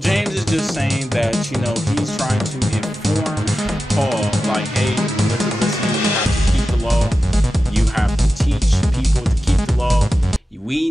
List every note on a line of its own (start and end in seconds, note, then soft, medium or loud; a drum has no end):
0.00 riser medium
0.05 0.14 G#2 loud
0.05 open hi-hat loud
0.05 mid tom medium
0.15 0.21 G#2 medium
0.15 closed hi-hat medium
0.26 kick loud
0.26 closed hi-hat medium
0.26 mid tom medium
0.37 0.43 G#2 loud
0.37 closed hi-hat medium
0.47 0.53 G#2 loud
0.47 open hi-hat loud
0.47 mid tom medium
0.58 0.67 G#3 medium
0.58 closed hi-hat medium
0.69 kick loud
0.69 closed hi-hat soft
0.69 mid tom medium
0.74 closed hi-hat medium
0.80 0.88 G#2 loud
0.80 closed hi-hat medium
0.90 0.96 G#2 medium
0.90 open hi-hat loud
0.90 mid tom medium
1.01 closed hi-hat medium
1.12 1.18 G#2 loud
1.12 kick loud
1.12 closed hi-hat medium
1.12 mid tom medium
1.23 1.28 G#2 loud
1.23 closed hi-hat medium
1.33 1.42 G#3 medium
1.33 open hi-hat loud
1.33 mid tom medium
1.44 closed hi-hat medium
1.54 1.64 G#2 loud
1.54 kick loud
1.54 closed hi-hat medium
1.54 mid tom medium
1.65 1.71 G#2 medium
1.65 closed hi-hat medium
1.76 open hi-hat loud
1.76 mid tom medium
1.87 1.93 G#2 loud
1.87 open hi-hat medium
1.97 2.03 G#2 loud
1.97 kick loud
1.97 closed hi-hat medium
1.97 mid tom medium
2.08 2.17 G#3 medium
2.08 closed hi-hat medium
2.19 open hi-hat loud
2.19 mid tom medium
2.30 2.38 G#2 loud
2.30 closed hi-hat medium
2.40 2.46 G#2 medium
2.40 kick loud
2.40 closed hi-hat medium
2.40 mid tom medium
2.46 closed hi-hat medium
2.51 closed hi-hat medium
2.62 2.68 G#2 loud
2.62 open hi-hat loud
2.62 mid tom medium
2.73 2.78 G#2 loud
2.73 closed hi-hat medium
2.83 2.92 G#3 medium
2.83 kick loud
2.83 closed hi-hat medium
2.83 mid tom medium
2.94 closed hi-hat medium
3.05 3.14 G#2 medium
3.05 open hi-hat loud
3.05 mid tom medium
3.15 3.21 G#2 medium
3.15 closed hi-hat medium
3.26 kick loud
3.26 closed hi-hat medium
3.26 mid tom medium
3.37 3.43 G#2 loud
3.37 closed hi-hat medium
3.47 3.53 G#2 medium
3.47 open hi-hat loud
3.47 mid tom medium
3.58 3.67 G#3 medium
3.58 closed hi-hat medium
3.69 3.78 G#3 medium
3.69 kick loud
3.69 closed hi-hat medium
3.69 mid tom medium
3.80 closed hi-hat medium
3.90 3.99 G#2 loud
3.90 open hi-hat loud
3.90 mid tom medium
4.01 4.07 G#2 medium
4.01 closed hi-hat medium
4.12 kick loud
4.12 closed hi-hat medium
4.12 mid tom medium
4.17 closed hi-hat medium
4.23 4.28 G#2 loud
4.23 closed hi-hat medium
4.33 4.39 G#2 medium
4.33 open hi-hat loud
4.33 mid tom medium
4.44 4.53 G#3 medium
4.44 closed hi-hat medium
4.54 4.64 G#3 medium
4.54 kick loud
4.54 closed hi-hat medium
4.54 mid tom medium
4.66 closed hi-hat medium
4.76 4.85 G#2 loud
4.76 kick loud
4.76 open hi-hat loud
4.76 mid tom medium
4.87 4.93 G#2 medium
4.87 closed hi-hat medium
4.97 5.07 G#3 medium
4.97 kick loud
4.97 closed hi-hat medium
4.97 mid tom medium
5.08 closed hi-hat medium
5.19 5.28 G#2 loud
5.19 kick loud
5.19 open hi-hat loud
5.19 mid tom medium
5.30 5.36 G#2 medium
5.30 open hi-hat medium
5.40 5.49 G#3 medium
5.40 kick loud
5.40 closed hi-hat medium
5.40 mid tom medium
5.40 reverse cymbal medium
5.51 kick medium
5.51 closed hi-hat medium
5.62 5.71 G#3 medium
5.62 kick loud
5.62 open hi-hat loud
5.62 mid tom medium
5.73 kick medium
5.73 closed hi-hat medium
5.83 5.92 G#3 medium
5.83 kick loud
5.83 closed hi-hat soft
5.83 mid tom medium
5.89 closed hi-hat medium
5.94 kick medium
5.94 closed hi-hat medium
6.04 6.14 G#3 medium
6.04 kick loud
6.04 open hi-hat loud
6.04 mid tom medium
6.16 kick medium
6.16 closed hi-hat medium
6.26 6.32 G#2 loud
6.26 kick loud
6.26 closed hi-hat medium
6.26 mid tom medium
6.26 crash loud
6.26 ride medium
6.26 sub drop medium
6.37 6.47 G#1 medium
6.37 closed hi-hat medium
6.47 6.58 G#1 loud
6.47 6.56 F#2 loud
6.47 open hi-hat loud
6.47 mid tom medium
6.58 6.64 G#3 medium
6.58 closed hi-hat medium
6.69 6.75 B2 medium
6.69 kick loud
6.69 closed hi-hat medium
6.69 mid tom medium
6.69 ride medium
6.80 6.90 G#1 medium
6.80 closed hi-hat medium
6.90 7.01 G#1 loud
6.90 6.94 B2 medium
6.90 open hi-hat loud
6.90 mid tom medium
7.01 7.07 G#2 loud
7.01 closed hi-hat medium
7.12 kick loud
7.12 closed hi-hat medium
7.12 mid tom medium
7.12 ride medium
7.23 7.33 G#1 medium
7.23 7.31 F#2 loud
7.23 closed hi-hat medium
7.33 7.44 G#1 loud
7.33 7.39 G#3 medium
7.33 open hi-hat loud
7.33 mid tom medium
7.44 7.50 B2 medium
7.44 closed hi-hat medium
7.55 kick loud
7.55 closed hi-hat medium
7.55 mid tom medium
7.55 ride medium
7.65 7.75 G#1 medium
7.65 7.69 B2 medium
7.65 closed hi-hat medium
7.76 7.87 G#1 loud
7.76 7.82 G#2 loud
7.76 open hi-hat loud
7.76 mid tom medium
7.87 closed hi-hat medium
7.97 8.06 F#2 loud
7.97 kick loud
7.97 closed hi-hat medium
7.97 mid tom medium
7.97 ride medium
8.08 8.18 G#1 medium
8.08 8.14 G#3 medium
8.08 closed hi-hat medium
8.19 8.30 G#1 loud
8.19 8.25 B2 medium
8.19 open hi-hat loud
8.19 mid tom medium
8.30 closed hi-hat medium
8.40 8.44 B2 medium
8.40 kick loud
8.40 closed hi-hat medium
8.40 mid tom medium
8.40 ride medium
8.51 8.61 G#1 medium
8.51 8.57 G#2 loud
8.51 closed hi-hat medium
8.62 8.72 G#1 loud
8.62 open hi-hat loud
8.62 mid tom medium
8.73 8.81 F#2 loud
8.73 open hi-hat medium
8.83 8.89 G#3 medium
8.83 kick loud
8.83 closed hi-hat medium
8.83 mid tom medium
8.83 ride medium
8.94 9.04 G#1 medium
8.94 9.00 B2 medium
8.94 closed hi-hat medium
9.05 9.15 G#1 loud
9.05 open hi-hat loud
9.05 mid tom medium
9.15 9.19 B2 medium
9.15 closed hi-hat medium
9.26 9.32 G#2 loud
9.26 kick loud
9.26 closed hi-hat medium
9.26 mid tom medium
9.26 ride medium
9.37 9.47 G#1 medium
9.37 closed hi-hat medium
9.47 9.58 G#1 loud
9.47 9.56 F#2 loud
9.47 open hi-hat loud
9.47 mid tom medium
9.58 9.64 G#3 medium
9.58 closed hi-hat medium
9.69 9.75 B2 medium
9.69 kick loud
9.69 closed hi-hat medium
9.69 mid tom medium
9.69 ride medium
9.80 9.90 G#1 medium
9.80 closed hi-hat medium
9.90 10.01 G#1 loud
9.90 9.94 B2 medium
9.90 open hi-hat loud
9.90 mid tom medium
10.01 10.07 G#2 loud
10.01 closed hi-hat medium
10.12 kick loud
10.12 closed hi-hat medium
10.12 mid tom medium
10.12 ride medium
10.23 10.33 G#1 medium
10.23 10.31 F#2 loud
10.23 closed hi-hat medium
10.33 10.36 G#3 medium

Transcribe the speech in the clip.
James is just saying that you know he's trying to inform Paul like hey listen you have to keep the law. You have to teach people to keep the law. We